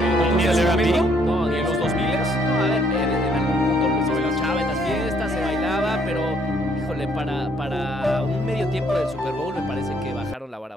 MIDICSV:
0, 0, Header, 1, 10, 480
1, 0, Start_track
1, 0, Tempo, 728155
1, 1208, Time_signature, 4, 2, 24, 8
1, 1208, Tempo, 750939
1, 2648, Tempo, 792602
1, 5048, Tempo, 754717
1, 6503, End_track
2, 0, Start_track
2, 0, Title_t, "Violin section"
2, 0, Program_c, 0, 48
2, 11, Note_on_c, 0, 83, 99
2, 247, Note_on_c, 0, 81, 80
2, 249, Note_off_c, 0, 83, 0
2, 724, Note_off_c, 0, 81, 0
2, 968, Note_on_c, 0, 77, 81
2, 1193, Note_off_c, 0, 77, 0
2, 1214, Note_on_c, 0, 79, 99
2, 1927, Note_off_c, 0, 79, 0
2, 1929, Note_on_c, 0, 81, 85
2, 2163, Note_on_c, 0, 82, 83
2, 2164, Note_off_c, 0, 81, 0
2, 2648, Note_off_c, 0, 82, 0
2, 2653, Note_on_c, 0, 84, 87
2, 3126, Note_on_c, 0, 79, 75
2, 3129, Note_off_c, 0, 84, 0
2, 4548, Note_off_c, 0, 79, 0
2, 5055, Note_on_c, 0, 72, 56
2, 6503, Note_off_c, 0, 72, 0
2, 6503, End_track
3, 0, Start_track
3, 0, Title_t, "Flute"
3, 0, Program_c, 1, 73
3, 9, Note_on_c, 1, 80, 87
3, 245, Note_on_c, 1, 77, 73
3, 255, Note_off_c, 1, 80, 0
3, 723, Note_off_c, 1, 77, 0
3, 962, Note_on_c, 1, 74, 77
3, 1205, Note_on_c, 1, 75, 86
3, 1215, Note_off_c, 1, 74, 0
3, 1919, Note_on_c, 1, 77, 76
3, 1929, Note_off_c, 1, 75, 0
3, 2156, Note_on_c, 1, 79, 73
3, 2166, Note_off_c, 1, 77, 0
3, 2637, Note_off_c, 1, 79, 0
3, 2640, Note_on_c, 1, 79, 72
3, 3125, Note_on_c, 1, 75, 68
3, 3134, Note_off_c, 1, 79, 0
3, 4572, Note_off_c, 1, 75, 0
3, 6503, End_track
4, 0, Start_track
4, 0, Title_t, "Felt piano"
4, 0, Program_c, 2, 0
4, 0, Control_c, 2, 64, 127
4, 0, Note_on_c, 2, 38, 65
4, 0, Note_on_c, 2, 65, 64
4, 0, Note_on_c, 2, 68, 59
4, 0, Note_on_c, 2, 69, 59
4, 0, Note_on_c, 2, 77, 59
4, 11, Note_off_c, 2, 69, 0
4, 11, Note_on_c, 2, 69, 56
4, 80, Note_off_c, 2, 77, 0
4, 128, Note_on_c, 2, 77, 58
4, 201, Note_off_c, 2, 69, 0
4, 219, Note_off_c, 2, 38, 0
4, 248, Note_on_c, 2, 45, 60
4, 319, Note_off_c, 2, 77, 0
4, 368, Note_on_c, 2, 77, 54
4, 439, Note_off_c, 2, 45, 0
4, 487, Note_on_c, 2, 76, 52
4, 558, Note_off_c, 2, 77, 0
4, 606, Note_off_c, 2, 76, 0
4, 608, Note_on_c, 2, 77, 60
4, 722, Note_off_c, 2, 65, 0
4, 722, Note_on_c, 2, 65, 52
4, 797, Note_off_c, 2, 77, 0
4, 844, Note_on_c, 2, 77, 54
4, 915, Note_off_c, 2, 65, 0
4, 963, Note_on_c, 2, 69, 53
4, 1037, Note_off_c, 2, 77, 0
4, 1088, Note_on_c, 2, 77, 51
4, 1158, Note_off_c, 2, 69, 0
4, 1209, Note_off_c, 2, 77, 0
4, 1209, Note_on_c, 2, 36, 64
4, 1220, Control_c, 2, 64, 0
4, 1223, Note_off_c, 2, 68, 0
4, 1325, Note_on_c, 2, 79, 53
4, 1340, Control_c, 2, 64, 127
4, 1447, Note_on_c, 2, 77, 47
4, 1517, Note_off_c, 2, 79, 0
4, 1563, Note_on_c, 2, 79, 53
4, 1566, Note_off_c, 2, 77, 0
4, 1681, Note_on_c, 2, 67, 54
4, 1756, Note_off_c, 2, 79, 0
4, 1804, Note_on_c, 2, 79, 49
4, 1874, Note_off_c, 2, 67, 0
4, 1920, Note_on_c, 2, 72, 44
4, 1995, Note_off_c, 2, 79, 0
4, 2043, Note_on_c, 2, 79, 46
4, 2112, Note_off_c, 2, 72, 0
4, 2137, Note_off_c, 2, 36, 0
4, 2160, Note_on_c, 2, 43, 50
4, 2233, Note_off_c, 2, 79, 0
4, 2280, Note_on_c, 2, 79, 45
4, 2353, Note_off_c, 2, 43, 0
4, 2402, Note_on_c, 2, 77, 37
4, 2475, Note_off_c, 2, 79, 0
4, 2524, Note_off_c, 2, 77, 0
4, 2526, Note_on_c, 2, 79, 48
4, 2648, Note_on_c, 2, 67, 42
4, 2720, Note_off_c, 2, 79, 0
4, 2768, Note_on_c, 2, 79, 44
4, 2838, Note_off_c, 2, 67, 0
4, 2889, Note_on_c, 2, 72, 44
4, 2958, Note_off_c, 2, 79, 0
4, 3009, Note_on_c, 2, 79, 42
4, 3080, Note_off_c, 2, 72, 0
4, 3129, Note_on_c, 2, 36, 41
4, 3139, Control_c, 2, 64, 0
4, 3201, Note_off_c, 2, 79, 0
4, 3252, Note_on_c, 2, 75, 39
4, 3262, Control_c, 2, 64, 127
4, 3372, Note_on_c, 2, 74, 40
4, 3444, Note_off_c, 2, 75, 0
4, 3492, Note_off_c, 2, 74, 0
4, 3498, Note_on_c, 2, 79, 44
4, 3618, Note_on_c, 2, 67, 37
4, 3687, Note_off_c, 2, 79, 0
4, 3737, Note_on_c, 2, 79, 41
4, 3807, Note_off_c, 2, 67, 0
4, 3860, Note_on_c, 2, 72, 36
4, 3927, Note_off_c, 2, 79, 0
4, 3978, Note_on_c, 2, 79, 37
4, 4048, Note_off_c, 2, 72, 0
4, 4070, Note_off_c, 2, 36, 0
4, 4096, Note_on_c, 2, 43, 44
4, 4167, Note_off_c, 2, 79, 0
4, 4217, Note_on_c, 2, 79, 41
4, 4287, Note_off_c, 2, 43, 0
4, 4339, Note_on_c, 2, 77, 31
4, 4407, Note_off_c, 2, 79, 0
4, 4456, Note_off_c, 2, 77, 0
4, 4459, Note_on_c, 2, 79, 39
4, 4579, Note_on_c, 2, 67, 36
4, 4647, Note_off_c, 2, 79, 0
4, 4696, Note_on_c, 2, 79, 36
4, 4768, Note_off_c, 2, 67, 0
4, 4818, Note_on_c, 2, 72, 42
4, 4886, Note_off_c, 2, 79, 0
4, 4939, Note_on_c, 2, 79, 36
4, 5005, Note_off_c, 2, 72, 0
4, 5051, Note_on_c, 2, 36, 52
4, 5052, Note_off_c, 2, 79, 0
4, 5054, Note_on_c, 2, 76, 71
4, 5061, Control_c, 2, 64, 0
4, 5166, Control_c, 2, 64, 127
4, 5295, Note_on_c, 2, 64, 46
4, 5538, Note_on_c, 2, 72, 47
4, 5675, Note_off_c, 2, 64, 0
4, 5745, Note_off_c, 2, 76, 0
4, 5770, Note_on_c, 2, 81, 77
4, 5772, Note_on_c, 2, 67, 42
4, 5914, Note_off_c, 2, 72, 0
4, 5981, Note_off_c, 2, 36, 0
4, 5990, Note_off_c, 2, 81, 0
4, 6008, Note_on_c, 2, 43, 51
4, 6008, Note_on_c, 2, 79, 67
4, 6151, Note_off_c, 2, 67, 0
4, 6248, Note_on_c, 2, 64, 42
4, 6392, Note_off_c, 2, 43, 0
4, 6503, Note_off_c, 2, 64, 0
4, 6503, Note_off_c, 2, 79, 0
4, 6503, End_track
5, 0, Start_track
5, 0, Title_t, "Violin section"
5, 0, Program_c, 3, 48
5, 11, Note_on_c, 3, 71, 92
5, 244, Note_off_c, 3, 71, 0
5, 249, Note_on_c, 3, 69, 66
5, 716, Note_off_c, 3, 69, 0
5, 967, Note_on_c, 3, 65, 73
5, 1192, Note_off_c, 3, 65, 0
5, 1202, Note_on_c, 3, 67, 91
5, 1920, Note_on_c, 3, 69, 77
5, 1921, Note_off_c, 3, 67, 0
5, 2153, Note_on_c, 3, 70, 70
5, 2160, Note_off_c, 3, 69, 0
5, 2634, Note_off_c, 3, 70, 0
5, 2645, Note_on_c, 3, 72, 73
5, 3115, Note_off_c, 3, 72, 0
5, 3122, Note_on_c, 3, 67, 59
5, 4571, Note_off_c, 3, 67, 0
5, 5047, Note_on_c, 3, 76, 75
5, 5742, Note_off_c, 3, 76, 0
5, 5767, Note_on_c, 3, 81, 70
5, 6004, Note_on_c, 3, 79, 60
5, 6005, Note_off_c, 3, 81, 0
5, 6503, Note_off_c, 3, 79, 0
5, 6503, End_track
6, 0, Start_track
6, 0, Title_t, "Oboe"
6, 0, Program_c, 4, 68
6, 9, Note_on_c, 4, 71, 86
6, 244, Note_on_c, 4, 69, 74
6, 254, Note_off_c, 4, 71, 0
6, 723, Note_off_c, 4, 69, 0
6, 969, Note_on_c, 4, 65, 80
6, 1209, Note_on_c, 4, 67, 91
6, 1219, Note_off_c, 4, 65, 0
6, 1922, Note_on_c, 4, 69, 75
6, 1931, Note_off_c, 4, 67, 0
6, 2164, Note_on_c, 4, 70, 73
6, 2173, Note_off_c, 4, 69, 0
6, 2648, Note_on_c, 4, 72, 69
6, 2657, Note_off_c, 4, 70, 0
6, 3127, Note_off_c, 4, 72, 0
6, 3132, Note_on_c, 4, 67, 61
6, 4552, Note_off_c, 4, 67, 0
6, 6503, End_track
7, 0, Start_track
7, 0, Title_t, "French horn section"
7, 0, Program_c, 5, 60
7, 0, Note_on_c, 5, 57, 85
7, 0, Note_on_c, 5, 65, 85
7, 1179, Note_off_c, 5, 57, 0
7, 1181, Note_off_c, 5, 65, 0
7, 1207, Note_on_c, 5, 55, 69
7, 1208, Note_on_c, 5, 63, 75
7, 3021, Note_off_c, 5, 55, 0
7, 3021, Note_off_c, 5, 63, 0
7, 3124, Note_on_c, 5, 55, 57
7, 3124, Note_on_c, 5, 63, 59
7, 4823, Note_off_c, 5, 55, 0
7, 4823, Note_off_c, 5, 63, 0
7, 6503, End_track
8, 0, Start_track
8, 0, Title_t, "Viola section"
8, 0, Program_c, 6, 48
8, 0, Note_on_c, 6, 57, 80
8, 0, Note_on_c, 6, 65, 80
8, 1182, Note_off_c, 6, 65, 0
8, 1183, Note_off_c, 6, 57, 0
8, 1206, Note_on_c, 6, 63, 71
8, 1207, Note_on_c, 6, 60, 74
8, 3101, Note_off_c, 6, 63, 0
8, 3102, Note_off_c, 6, 60, 0
8, 3127, Note_on_c, 6, 60, 47
8, 3128, Note_on_c, 6, 63, 50
8, 4900, Note_off_c, 6, 60, 0
8, 4901, Note_off_c, 6, 63, 0
8, 5051, Note_on_c, 6, 55, 51
8, 5052, Note_on_c, 6, 60, 45
8, 5162, Note_off_c, 6, 55, 0
8, 5166, Note_off_c, 6, 60, 0
8, 5173, Note_on_c, 6, 60, 47
8, 5292, Note_off_c, 6, 60, 0
8, 5293, Note_on_c, 6, 64, 50
8, 5412, Note_off_c, 6, 64, 0
8, 5413, Note_on_c, 6, 67, 46
8, 5529, Note_on_c, 6, 64, 47
8, 5531, Note_off_c, 6, 67, 0
8, 5646, Note_on_c, 6, 60, 54
8, 5648, Note_off_c, 6, 64, 0
8, 5765, Note_on_c, 6, 55, 52
8, 5766, Note_off_c, 6, 60, 0
8, 5885, Note_off_c, 6, 55, 0
8, 5886, Note_on_c, 6, 60, 50
8, 6005, Note_off_c, 6, 60, 0
8, 6006, Note_on_c, 6, 64, 54
8, 6117, Note_off_c, 6, 64, 0
8, 6127, Note_on_c, 6, 67, 48
8, 6246, Note_off_c, 6, 67, 0
8, 6246, Note_on_c, 6, 64, 54
8, 6367, Note_off_c, 6, 64, 0
8, 6367, Note_on_c, 6, 60, 51
8, 6488, Note_off_c, 6, 60, 0
8, 6503, End_track
9, 0, Start_track
9, 0, Title_t, "Cello section"
9, 0, Program_c, 7, 48
9, 0, Note_on_c, 7, 38, 90
9, 1182, Note_off_c, 7, 38, 0
9, 1209, Note_on_c, 7, 36, 70
9, 3103, Note_off_c, 7, 36, 0
9, 3124, Note_on_c, 7, 36, 61
9, 4899, Note_off_c, 7, 36, 0
9, 5053, Note_on_c, 7, 48, 70
9, 5453, Note_off_c, 7, 48, 0
9, 6008, Note_on_c, 7, 43, 64
9, 6408, Note_off_c, 7, 43, 0
9, 6503, End_track
10, 0, Start_track
10, 0, Title_t, "Double bass section"
10, 0, Program_c, 8, 48
10, 0, Note_on_c, 8, 38, 88
10, 1183, Note_off_c, 8, 38, 0
10, 1206, Note_on_c, 8, 36, 77
10, 3101, Note_off_c, 8, 36, 0
10, 3126, Note_on_c, 8, 36, 58
10, 4900, Note_off_c, 8, 36, 0
10, 5052, Note_on_c, 8, 36, 71
10, 5452, Note_off_c, 8, 36, 0
10, 6010, Note_on_c, 8, 31, 66
10, 6409, Note_off_c, 8, 31, 0
10, 6503, End_track
0, 0, End_of_file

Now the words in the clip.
¿No ni, en no, ni, en los 2000 No, a ver, en, algún punto se escuchaba en las fiestas, se bailaba, pero híjole, para, para un medio tiempo del Super Bowl me parece que bajaron la vara